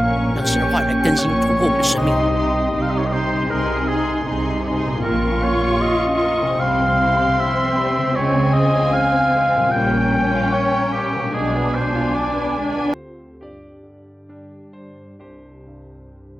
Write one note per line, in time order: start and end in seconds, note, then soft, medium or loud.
0.00 0.35 A#1 soft
0.00 0.25 A#2 soft
0.00 0.34 A#2 medium
0.00 1.95 A#3 soft
0.00 0.29 C#4 soft
0.00 1.99 A#4 soft
0.00 0.42 A#4 soft
0.00 0.16 F5 medium
0.00 0.40 C#6 soft
0.05 0.42 C#4 soft
0.26 1.93 A#2 soft
0.30 1.95 C#4 soft
0.35 1.93 G4 soft
0.41 1.11 A#1 soft
0.41 1.12 A#2 soft
0.41 0.80 C#4 soft
0.41 0.79 G4 soft
0.41 1.21 G5 medium
0.41 0.80 C#6 soft
0.80 1.19 C#4 soft
0.80 1.19 G4 soft
0.80 1.20 C#6 soft
1.19 1.90 A#1 medium
1.19 1.89 A#2 medium
1.19 1.57 C#4 soft
1.19 1.58 G4 soft
1.19 1.98 C#5 medium
1.19 1.59 C#6 soft
1.58 1.97 C#4 soft
1.58 1.96 G4 soft
1.58 1.98 C#6 soft
1.80 3.32 C3 soft
1.85 3.36 C4 soft
1.90 3.41 D#4 soft
1.94 2.65 C2 soft
1.94 2.35 D#4 medium
1.94 3.51 G4 soft
1.94 2.32 G4 soft
1.94 2.34 C6 medium
1.98 2.66 C3 medium
1.98 2.83 D#5 medium
2.33 2.72 D#4 soft
2.33 2.72 G4 soft
2.33 2.73 C6 soft
2.73 3.42 C2 medium
2.73 3.42 C3 medium
2.73 3.11 D#4 soft
2.73 3.11 G4 soft
2.73 3.11 C6 soft
2.82 2.92 F5 medium
2.90 2.99 D#5 medium
2.98 3.08 C#5 medium
3.06 3.14 D#5 medium
3.12 3.49 D#4 soft
3.12 3.49 G4 soft
3.12 3.52 C5 medium
3.12 3.48 C6 soft
3.33 4.98 C3 soft
3.33 5.00 C4 soft
3.42 5.02 D#4 soft
3.46 3.86 D#4 soft
3.46 5.04 G#4 soft
3.46 3.87 G#4 soft
3.46 3.90 A#4 medium
3.46 3.87 C6 soft
3.51 4.18 C2 medium
3.51 4.18 C3 medium
3.88 4.25 D#4 soft
3.88 4.27 G#4 medium
3.88 4.25 G#4 soft
3.88 4.26 C6 soft
4.26 4.95 C2 medium
4.26 4.95 C3 medium
4.26 4.64 D#4 soft
4.26 4.64 G#4 soft
4.26 4.64 C6 soft
4.65 5.03 D#4 soft
4.65 5.03 G#4 medium
4.65 5.03 C6 soft
4.86 6.54 A#2 soft
4.86 6.56 C#4 soft
4.95 6.59 F4 soft
4.99 6.50 G4 soft
4.99 5.44 A#4 medium
5.03 5.69 A#1 medium
5.03 5.69 A#2 medium
5.03 5.23 A#3 soft
5.03 6.56 F4 medium
5.03 6.57 C#6 medium
5.25 5.43 C#4 soft
5.43 5.63 F4 soft
5.43 5.83 C#5 medium
5.66 5.83 G4 soft
5.81 6.03 F4 soft
5.81 6.61 D#5 medium
6.05 6.23 C#4 soft
6.22 6.41 A#3 soft
6.41 8.10 C3 medium
6.41 6.61 C#4 soft
6.46 8.06 C4 soft
6.51 8.14 G4 soft
6.60 7.27 C2 medium
6.60 7.26 C3 medium
6.60 9.74 C4 soft
6.60 7.41 F5 medium
6.60 8.16 C6 medium
6.64 6.81 G3 medium
6.81 7.00 C4 soft
7.01 7.20 E4 medium
7.19 7.39 G4 medium
7.40 7.58 E4 soft
7.40 8.18 E5 medium
7.57 7.76 C4 medium
7.77 7.96 G3 medium
7.96 9.68 C#3 soft
7.96 8.16 C4 medium
8.02 9.70 G#3 soft
8.07 9.72 C4 soft
8.11 8.34 G#3 medium
8.11 9.67 F4 soft
8.16 8.81 C#2 medium
8.16 8.81 C#3 medium
8.16 8.53 C#5 medium
8.16 9.74 G#5 medium
8.36 8.55 C4 soft
8.53 8.75 C#4 medium
8.53 8.95 D#5 medium
8.75 8.94 F4 soft
8.93 9.14 C#4 medium
8.93 9.73 F5 medium
9.14 9.34 C4 medium
9.36 9.54 G#3 medium
9.55 11.28 A#2 medium
9.55 11.30 G3 soft
9.55 9.75 C4 soft
9.64 11.33 C#4 soft
9.69 11.28 F4 soft
9.69 10.55 G5 medium
9.74 10.41 A#1 medium
9.74 10.40 A#2 medium
9.74 9.93 G3 medium
9.74 11.34 C#4 medium
9.74 11.34 G5 medium
9.94 10.14 A#3 soft
10.13 10.33 C#4 medium
10.33 10.53 F4 medium
10.53 10.74 C#4 soft
10.53 10.92 C#5 medium
10.74 10.94 A#3 soft
10.93 11.15 G3 medium
10.93 11.35 G4 medium
11.13 12.94 B2 soft
11.13 11.34 A#3 soft
11.21 12.94 G#3 soft
11.25 12.94 D4 soft
11.29 12.94 F4 soft
11.34 12.00 B1 medium
11.34 11.99 B2 medium
11.34 11.53 G#3 medium
11.34 12.94 D4 medium
11.34 11.76 G#4 medium
11.34 12.94 G#5 medium
11.56 11.74 B3 soft
11.74 11.93 D4 soft
11.74 12.16 C5 medium
11.95 12.14 F4 soft
12.15 12.33 D4 soft
12.15 12.67 D5 medium
12.35 12.54 B3 soft
12.57 12.74 G#3 soft
12.77 12.94 B3 soft